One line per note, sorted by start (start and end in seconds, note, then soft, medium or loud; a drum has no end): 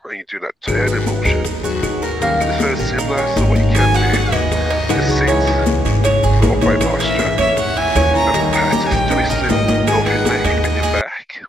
0.67 1.21 G#1 medium
0.67 1.25 D#3 medium
0.67 1.25 F#3 medium
0.67 1.26 B3 medium
0.67 1.26 D#4 medium
0.67 1.24 G#4 medium
0.67 high bongo medium
0.67 high conga soft
0.67 long guiro medium
0.67 claves medium
0.67 maracas medium
0.87 1.24 B4 medium
0.87 high conga soft
0.87 maracas medium
1.06 high bongo soft
1.06 high conga soft
1.06 short guiro medium
1.06 maracas medium
1.25 1.79 D#2 medium
1.25 1.44 F#3 soft
1.25 1.44 B3 soft
1.25 1.63 D#4 medium
1.25 1.44 D#4 soft
1.25 1.44 G#4 medium
1.25 high conga soft
1.25 short guiro medium
1.25 claves medium
1.25 maracas soft
1.45 muted nylon-string guitar stroke medium
1.45 high bongo medium
1.45 high conga soft
1.45 long guiro medium
1.45 maracas medium
1.64 1.81 F#3 soft
1.64 1.82 B3 medium
1.64 1.83 D#4 medium
1.64 2.01 F#4 medium
1.64 1.82 G#4 medium
1.64 high conga soft
1.64 maracas soft
1.83 2.73 D#2 medium
1.83 2.20 F#3 soft
1.83 2.21 B3 soft
1.83 2.21 D#4 soft
1.83 2.22 G#4 soft
1.83 high bongo medium
1.83 low bongo medium
1.83 high conga soft
1.83 short guiro medium
1.83 claves medium
1.83 maracas medium
2.02 2.21 A#4 medium
2.02 high conga soft
2.02 short guiro medium
2.02 maracas soft
2.21 2.78 D#3 medium
2.21 2.78 G3 medium
2.21 2.40 A#3 medium
2.21 2.79 C#4 medium
2.21 2.77 G4 medium
2.21 high bongo medium
2.21 high conga soft
2.21 long guiro medium
2.21 maracas medium
2.41 2.78 D#4 medium
2.41 high bongo soft
2.41 high conga soft
2.41 claves medium
2.41 maracas soft
2.60 high bongo soft
2.60 high conga medium
2.60 short guiro medium
2.60 maracas medium
2.79 3.32 A#1 medium
2.79 2.97 G3 soft
2.79 2.97 C#4 soft
2.79 2.97 G4 medium
2.79 2.98 A#4 medium
2.79 high bongo soft
2.79 high conga soft
2.79 short guiro medium
2.79 maracas soft
2.98 3.17 D#4 medium
2.98 muted nylon-string guitar stroke medium
2.98 high bongo medium
2.98 high conga soft
2.98 long guiro medium
2.98 claves medium
2.98 maracas medium
3.17 3.36 G3 medium
3.17 3.36 C#4 medium
3.17 3.35 G4 medium
3.17 high bongo soft
3.17 high conga soft
3.17 maracas soft
3.36 4.26 G#1 medium
3.36 3.73 D#3 soft
3.36 3.74 G3 soft
3.36 3.75 C#4 soft
3.36 3.55 D#4 medium
3.36 3.75 G4 soft
3.36 high bongo medium
3.36 low bongo medium
3.36 high conga medium
3.36 short guiro medium
3.36 maracas medium
3.55 3.74 D#4 medium
3.55 high conga medium
3.55 short guiro medium
3.55 maracas soft
3.74 4.50 D#3 medium
3.74 4.50 F#3 medium
3.74 4.50 B3 medium
3.74 4.52 D#4 medium
3.74 4.52 G#4 medium
3.74 3.97 G#5 loud
3.74 high bongo medium
3.74 high timbale medium
3.74 long guiro medium
3.74 claves medium
3.74 maracas medium
3.94 4.31 F#4 medium
3.94 4.36 F#5 medium
3.94 high conga soft
3.94 high timbale medium
3.94 maracas medium
4.13 high bongo medium
4.13 high conga soft
4.13 high timbale medium
4.13 low timbale medium
4.13 short guiro medium
4.13 maracas medium
4.32 4.86 D#2 medium
4.32 4.70 B4 medium
4.32 5.12 D#5 medium
4.32 high conga soft
4.32 high timbale medium
4.32 short guiro medium
4.32 claves medium
4.32 maracas soft
4.51 muted nylon-string guitar stroke soft
4.51 high bongo medium
4.51 high conga soft
4.51 long guiro medium
4.51 maracas medium
4.70 4.89 D#4 medium
4.70 high conga soft
4.70 high timbale medium
4.89 5.80 C#2 medium
4.89 5.08 F#3 soft
4.89 5.27 B3 medium
4.89 5.08 B3 soft
4.89 5.07 D#4 soft
4.89 5.07 G#4 soft
4.89 high bongo medium
4.89 low bongo medium
4.89 high conga soft
4.89 high timbale medium
4.89 low timbale medium
4.89 short guiro medium
4.89 claves soft
4.89 maracas medium
5.08 5.27 F#3 soft
5.08 5.27 B3 medium
5.08 5.27 D#4 medium
5.08 5.27 G#4 medium
5.08 5.48 C#5 medium
5.08 high conga soft
5.08 short guiro medium
5.08 maracas soft
5.26 6.03 C#3 medium
5.26 6.04 E3 medium
5.26 6.03 G#3 medium
5.26 5.65 C#4 medium
5.26 6.04 D#4 medium
5.26 6.05 E4 medium
5.26 high bongo medium
5.26 high conga soft
5.26 high timbale medium
5.26 long guiro medium
5.26 maracas medium
5.47 high bongo soft
5.47 high conga soft
5.47 high timbale medium
5.47 claves medium
5.66 high bongo medium
5.66 high conga medium
5.66 low timbale soft
5.66 short guiro medium
5.66 maracas medium
5.85 6.21 G#1 medium
5.85 high bongo soft
5.85 high conga soft
5.85 high timbale medium
5.85 short guiro medium
5.85 maracas soft
6.04 6.23 C#5 medium
6.04 muted nylon-string guitar stroke soft
6.04 high bongo medium
6.04 high conga soft
6.04 high timbale medium
6.04 long guiro medium
6.04 claves medium
6.04 maracas medium
6.23 6.41 G#1 medium
6.23 6.61 G#4 medium
6.23 high bongo soft
6.23 high conga soft
6.23 maracas soft
6.41 7.32 A#1 medium
6.41 6.61 E3 soft
6.41 6.61 G#3 soft
6.41 6.61 D#4 medium
6.41 6.60 E4 medium
6.41 high bongo medium
6.41 low bongo medium
6.41 high conga medium
6.41 high timbale medium
6.41 low timbale medium
6.41 short guiro medium
6.41 maracas medium
6.61 6.78 E3 medium
6.61 6.80 G#3 medium
6.61 6.80 D#4 medium
6.61 6.80 E4 medium
6.61 6.99 C#5 medium
6.61 high conga medium
6.61 high timbale medium
6.61 short guiro medium
6.61 maracas soft
6.80 7.56 E3 medium
6.80 7.57 A#3 medium
6.80 7.57 C#4 medium
6.80 7.57 E4 medium
6.80 high bongo medium
6.80 high conga soft
6.80 high timbale medium
6.80 long guiro medium
6.80 claves medium
6.80 maracas medium
7.00 7.37 A#4 medium
7.00 7.37 E5 medium
7.00 high conga soft
7.00 high timbale medium
7.00 maracas medium
7.19 high bongo medium
7.19 high conga medium
7.19 high timbale medium
7.19 low timbale medium
7.19 short guiro medium
7.19 maracas medium
7.38 7.92 E2 medium
7.38 7.76 C#5 medium
7.38 7.57 E5 medium
7.38 high conga soft
7.38 high timbale medium
7.38 short guiro medium
7.38 claves medium
7.38 maracas soft
7.57 7.78 F#5 medium
7.57 muted nylon-string guitar stroke medium
7.57 high bongo medium
7.57 high conga soft
7.57 long guiro medium
7.57 maracas medium
7.77 7.95 E4 medium
7.77 8.15 G#5 medium
7.77 high conga soft
7.77 high timbale medium
7.95 8.86 D#2 medium
7.95 8.14 E3 soft
7.95 8.14 A#3 medium
7.95 8.33 C#4 medium
7.95 8.14 C#4 medium
7.95 8.13 E4 soft
7.95 high bongo medium
7.95 low bongo medium
7.95 high conga soft
7.95 high timbale medium
7.95 low timbale medium
7.95 short guiro medium
7.95 claves soft
7.95 maracas medium
8.14 8.34 A#3 medium
8.14 8.34 C#4 medium
8.14 8.33 E4 medium
8.14 8.51 A#5 medium
8.14 high conga soft
8.14 short guiro medium
8.14 maracas soft
8.34 9.09 D#3 medium
8.34 9.10 G3 medium
8.34 9.10 A#3 medium
8.34 8.71 D#4 medium
8.34 9.11 D#4 medium
8.34 9.11 G4 medium
8.34 high bongo medium
8.34 high conga soft
8.34 high timbale medium
8.34 long guiro medium
8.34 maracas medium
8.53 8.88 A#5 medium
8.53 high bongo soft
8.53 high conga soft
8.53 high timbale medium
8.53 claves medium
8.53 maracas medium
8.72 9.10 G4 medium
8.72 high bongo medium
8.72 high conga medium
8.72 low timbale medium
8.72 short guiro medium
8.72 maracas medium
8.86 8.93 G#5 medium
8.91 9.27 A#1 medium
8.91 9.29 G5 medium
8.91 high bongo soft
8.91 high conga soft
8.91 high timbale medium
8.91 short guiro medium
8.91 maracas soft
9.10 9.30 D#5 medium
9.10 muted nylon-string guitar stroke soft
9.10 high bongo medium
9.10 high conga soft
9.10 high timbale medium
9.10 long guiro medium
9.10 claves medium
9.10 maracas medium
9.30 9.48 A#1 medium
9.30 9.67 A#4 medium
9.30 9.38 D#5 medium
9.30 high bongo soft
9.30 high conga soft
9.30 maracas medium
9.48 10.39 G#1 medium
9.48 9.67 G3 soft
9.48 9.68 A#3 soft
9.48 9.67 D#4 soft
9.48 9.67 G4 medium
9.48 9.76 D#5 medium
9.48 high bongo medium
9.48 low bongo medium
9.48 high conga medium
9.48 low timbale medium
9.48 short guiro medium
9.48 maracas medium
9.68 9.87 G3 medium
9.68 9.87 A#3 medium
9.68 9.87 D#4 medium
9.68 9.86 G4 medium
9.68 10.06 D#5 medium
9.68 high conga medium
9.68 low timbale medium
9.68 short guiro medium
9.68 maracas soft
9.86 10.63 D#3 medium
9.86 10.63 G#3 medium
9.86 10.64 B3 medium
9.86 10.64 D#4 medium
9.86 10.64 G#4 medium
9.86 10.05 G#5 medium
9.86 high bongo medium
9.86 high timbale medium
9.86 long guiro medium
9.86 claves medium
9.86 maracas medium
10.06 10.44 B4 medium
10.06 10.47 F#5 medium
10.06 high conga soft
10.06 high timbale medium
10.25 high bongo soft
10.25 high conga soft
10.25 high timbale medium
10.25 low timbale medium
10.25 short guiro medium
10.25 maracas medium
10.45 10.98 D#2 medium
10.45 10.82 D#5 medium
10.45 11.01 D#5 medium
10.45 high conga soft
10.45 high timbale medium
10.45 short guiro medium
10.45 claves medium
10.45 maracas soft
10.64 muted nylon-string guitar stroke medium
10.64 high bongo medium
10.64 high conga soft
10.64 long guiro medium
10.64 maracas medium
10.83 11.01 G#4 medium
10.83 high conga soft
10.83 high timbale medium
10.83 maracas soft